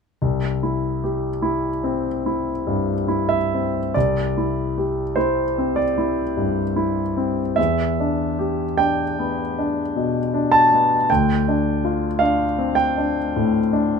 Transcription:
grand piano
0.22 C2
0.63 E4
1.04 G4
1.42 E4
1.84 C4
2.26 E4
2.67 G2
3.08 E4
3.29 E5
3.54 C4
3.94 C2 D5
4.38 E4
4.78 G4
5.16 E4 C5
5.58 C4
5.76 D5
5.98 E4
6.37 G2
6.76 E4
7.17 C4
7.56 E2 E5
8.00 D4
8.39 G4
8.78 D4 G5
9.19 B3
9.59 D4
9.96 B2
10.34 D4
10.52 A5
10.73 B3
11.10 D2 G5
11.48 D4
11.85 F4
12.19 D4 F5
12.58 C4
12.75 G5
12.97 D4
13.36 A2
13.73 D4

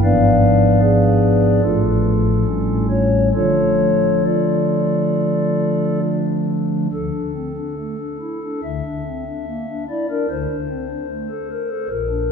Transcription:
pipe organ
0.03 G#1 G#2 F3 B3 D4 B4 D5 F5
0.81 G#4 B4 D5
1.63 A1 A2 F3 A3 D4 F4 A4
2.46 A1 A2 G3 A3 C#4
2.89 C#5
3.34 D3 F3 A3 D4 F4 A4 C#5
4.25 F4 A4 D5
6.93 D2 D3 A4
7.14 D4
7.34 C4
7.56 D4
7.78 A3
7.98 D4
8.21 E4
8.43 D4
8.63 D2 D3 E5
8.86 D4
9.07 C4
9.27 D4
9.47 A#3
9.69 D4
9.89 E4 D5
10.10 D4 A#4
10.30 D2 D3 C5
10.51 D4
10.69 C4
10.89 D4
11.10 A3
11.30 A4
11.51 A#4
11.70 A4
11.89 A#1 A#2 A#4
12.10 D4

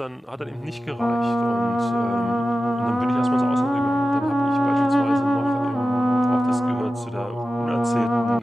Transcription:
duduk
0.30 A#2
0.99 A#3
2.82 A#3
2.95 B3
3.66 C#4
4.21 D#4
4.30 C#4
5.67 C#4
5.75 B3
7.37 A#3

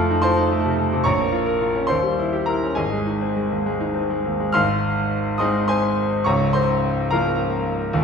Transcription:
grand piano
Already playing: F2 A3 F4 A4 F5 C6 F6
0.10 D#4
0.22 F4 C5 A5 C6
0.37 D#4
0.52 A3
0.65 C3
0.78 A3
0.93 C3
1.04 A#1 C#5 A#5 C#6
1.19 A#3
1.32 F4
1.46 A#4
1.61 F4
1.75 C#4
1.87 D#2 C5 C6
2.03 G3
2.19 E4
2.33 G4
2.46 E4 A#4 A#5
2.63 C#4
2.75 G#1 G#4 D#5 G#5
2.92 G#3
3.06 D#4
3.21 C4
3.36 G#3
3.51 D#2
3.66 G#3
3.80 D#4
3.94 C4
4.10 G#3
4.26 D#2
4.40 G#3
4.52 G#1 G#2 F5 C6 F6
5.38 G#3 C4 D#4 D#5 C6 D#6
5.68 C5 G#5 C6
6.24 C#1 C#2 C#5 A#5 C#6
6.53 C5 C6
7.11 F3 A#3 F4 A#4 F5 A#5
7.93 D#1 D#2

